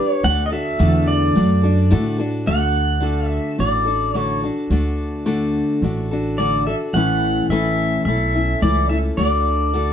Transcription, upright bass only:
0.24 D2
0.80 E2
1.36 F#2
1.92 A2
2.48 D2
3.59 A1
4.70 D2
5.82 A1
6.93 A1
7.49 A1
8.05 B1
8.62 C#2
9.18 D2

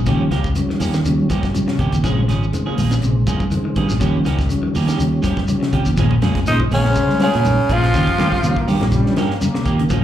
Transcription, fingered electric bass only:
0.07 D#2
0.31 C#2
0.80 D#2
1.05 D#2
1.79 C3
1.93 D#2
2.04 A#1
2.30 G#1
2.78 A#1
3.03 A#1
3.77 G2
3.90 A#1
4.01 D#2
4.27 C#2
4.76 D#2
5.00 D#2
5.73 C3
5.87 D#2
5.97 A#1
6.23 F2
6.47 A#2
6.71 A#1
7.35 A#2
7.45 A#1
7.70 A#1
7.94 D#2
8.20 D#2
8.44 D#2
8.69 G2
8.81 A#1
9.06 G2
9.66 D#2
9.91 A#1

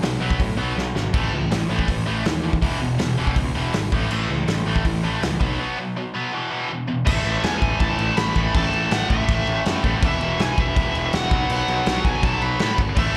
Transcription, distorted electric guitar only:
0.02 B2 F#3
0.20 B2 F#3 B3
0.38 B2 F#3
0.57 B2 F#3 B3
0.76 B2 F#3
0.95 B2 F#3
1.13 A2 E3 A3
1.32 A2 E3
1.51 A2 E3
1.69 A2 E3 A3
1.88 A2 E3
2.06 A2 E3 A3
2.25 A2 E3
2.44 A2 E3
2.62 E2 B2 E3
2.81 E2 B2
2.99 E2 B2
3.18 E2 B2 E3
3.37 E2 B2
3.55 E2 B2 E3
3.74 E2 B2
3.92 A2 E3 A3
4.10 A2 E3 A3
4.30 A2 E3
4.48 A2 E3
4.66 A2 E3 A3
4.85 A2 E3
5.04 A2 E3 A3
5.21 A2 E3
5.39 B2 F#3 B3
5.59 B2 F#3 B3
5.78 B2 F#3
5.96 B2 F#3
6.14 B2 F#3 B3
6.33 E2 B2 E3
6.51 E2 B2 E3
6.69 E2 B2
6.87 E2 B2
7.05 A2 E3 A3
8.35 E3 A3
8.39 A2
8.55 A2 E3 A3
9.84 E3 A3
9.88 A2
10.01 E2 B2 E3
11.29 B2 F#3
11.33 B3
12.60 B2 F#3 B3
12.95 A2 E3
12.99 A3

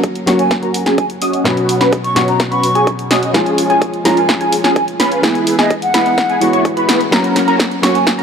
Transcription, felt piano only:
Already playing: F#3 A#3 C#4 F#4
0.26 F#3 A#3 C#4 F#4
1.44 B2 F#3 B3 C#4 F#4
2.15 B2 F#3 B3 C#4 F#4
3.33 F3 G#3 C#4 F4
4.04 F3 G#3 C#4 F4
5.22 E3 G#3 B3 E4
5.94 E3 G#3 B3 E4
6.40 E3 G#3 B3 F#4
7.11 F#3 A#3 C#4 F#4
7.82 F#3 A#3 C#4 F#4

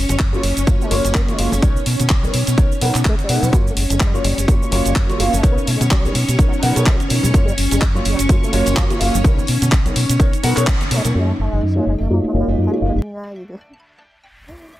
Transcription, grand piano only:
0.33 A#3 F4 F#4 C#5
0.67 A#3 F4 F#4 C#5
0.91 A#3 F4 F#4 C#5
1.28 A#3 F4 F#4 C#5
1.38 A#3 F4 F#4 F5
1.62 B3 D#4 A#4 C#5
2.23 B3 D#4 A#4 C#5
2.57 B3 D#4 A#4 C#5
2.81 B3 D#4 A#4 F#5
3.29 B3 D#4 A#4 F#5
3.53 A#3 F4 F#4 C#5
4.14 A#3 F4 F#4 C#5
4.48 A#3 F4 F#4 C#5
4.72 A#3 F4 F#4 C#5
5.09 A#3 F4 F#4 C#5
5.19 A#3 F4 F#4 F5
5.43 B3 D#4 A#4 C#5
6.04 B3 D#4 A#4 C#5
6.38 B3 D#4 A#4 C#5
6.62 B3 D#4 A#4 F#5
6.75 B3 D#4 A#4 C#5
7.10 B3 D#4 A#4 C#5
7.34 A#3 F4 F#4 C#5
7.95 A#3 F4 F#4 C#5
8.29 A#3 F4 F#4 C#5
8.53 A#3 F4 F#4 C#5
8.90 A#3 F4 F#4 C#5
9.00 A#3 F4 F#4 F5
9.24 B3 D#4 A#4 C#5
9.85 B3 D#4 A#4 C#5
10.19 B3 D#4 A#4 C#5
10.43 B3 D#4 A#4 F#5
10.57 B3 D#4 A#4 C#5
10.91 B3 D#4 A#4 C#5
11.14 A#3 F4 F#4 C#5
11.75 A#3 F4 F#4 C#5
12.10 A#3 F4 F#4 C#5
12.33 A#3 F4 F#4 C#5
12.71 A#3 F4 F#4 C#5
12.81 A#3 F4 F#4 F5

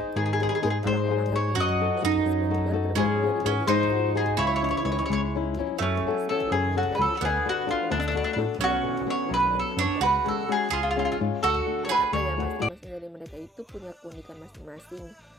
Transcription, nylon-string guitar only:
Already playing: D#4 G#4 C5
0.16 D#3
0.41 D#4 G#4 C5
0.62 D#4 G#4 C5
0.85 G#3
1.10 D#4 G#4 C5
1.32 D#4 G#4 C5
1.54 F#3
1.80 D#4 F#4 A4
2.02 D#4 F#4 A4
2.26 F#3
2.50 D#4 F#4 A4
2.72 D#4 F#4 A4
2.96 G#3
3.23 C#4 F#4 G#4
3.45 C#4 F#4 G#4
3.67 G#3
3.91 F#4 G#4 C5
4.15 F#4 G#4 C5
4.37 C#3
4.62 C#4 E4 D#5
4.85 C#4 E4 D#5
5.09 G#3
5.35 C#4 D#4 E4
5.59 C#4 D#4 E4
5.82 F#3
6.06 C#4 F#4 A4
6.30 C#4 F#4 A4
6.52 C#3
6.76 C#4 F#4 A4
6.98 C#4 F#4 A4
7.21 D3
7.45 D4 F#4 A4
7.67 D4 F#4 A4
7.90 A3
8.15 D4 F#4 A4
8.37 D4 F#4 A4
8.60 B2
8.83 D3 B3 C#4
9.06 D3 B3 C#4
9.29 F#3
9.54 B3 C#4 D4
9.76 B3 C#4 D4
10.00 C#3
10.24 G#3 C#4 F#4
10.48 G#3 C#4 F#4
10.71 C#3
10.96 G#3 C#4 F4
11.20 G#3 C#4 F4
11.42 D3
11.66 A3 D4 F#4
11.89 A3 D4 F#4
12.13 A3
12.37 A3 D4 F#4
12.59 A3 D4 F#4

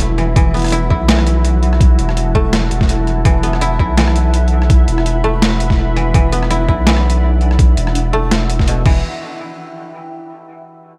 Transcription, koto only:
Already playing: B2 E3 A3 B3 E4
0.18 E3
0.36 E3
0.54 B3
0.72 E4
0.90 E4
1.08 E3
2.35 A3
3.25 E3
3.43 B3
3.62 E4
3.80 E4
3.98 E3
5.24 A3
5.96 E3
6.14 E3
6.32 B3
6.51 E4
6.68 E4
6.87 E3
8.13 A3
8.68 B2
8.86 E3

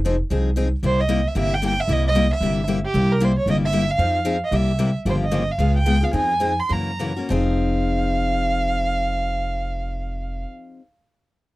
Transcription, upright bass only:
Already playing: F1
0.31 C2
0.83 C2
1.35 G1
1.88 C2
2.41 G1
2.94 C2
3.46 G1
3.98 F2
4.51 C2
5.05 G1
5.58 C#2
6.13 F2
6.70 F#2
7.30 F1

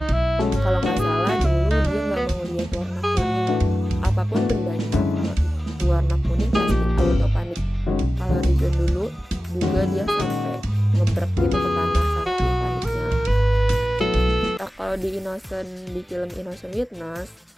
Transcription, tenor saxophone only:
Already playing: D#4
0.13 E4
0.42 A3
0.55 C#4
0.86 F#4
0.99 G#4
1.29 F#4
1.45 E4
1.71 D#4
1.87 D4
2.16 B3
3.03 G#4
3.18 F#4
6.55 G#4
6.71 G4
10.08 G#4
10.22 F#4
11.54 G#4
12.26 F#4
12.85 A#4
13.27 B4
14.01 A4

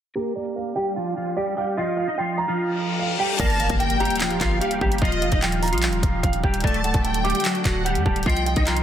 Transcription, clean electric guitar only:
0.16 A#3 A#4
0.36 A#3 A#4
0.76 G3 G4
0.96 F3 F4
1.17 F3 F4
1.37 G3 G4
1.57 G3 G4
1.77 F3 F4
2.07 D#4 D#5
2.19 F3 F4
2.48 F3 F4
3.19 G3 G4
3.40 A#3 A#4
3.59 A#3 A#4
4.00 G3 G4
4.20 F3 F4
4.41 F3 F4
4.61 G3 G4
4.81 G3 G4
5.02 F3 F4
5.32 D#4 D#5
5.42 F3 F4
5.72 F3 F4
6.43 G3 G4
6.64 A3 A4
6.84 A3 A4
7.25 G3 G4
7.45 F#3 F#4
7.65 F#3 F#4
7.85 G3 G4
8.06 G3 G4
8.26 F3 F4
8.56 D#4 D#5
8.66 F3 F4

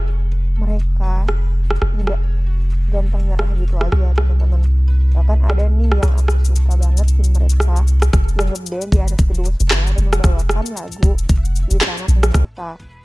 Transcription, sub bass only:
Already playing: F1
1.82 F1
3.92 C2
6.03 C2
8.13 F1
8.92 G1
9.19 E1
9.60 F1
9.71 G1
9.98 F1
10.24 F1
11.03 E1
11.29 F1
11.71 E1
12.08 A#1
12.35 C2

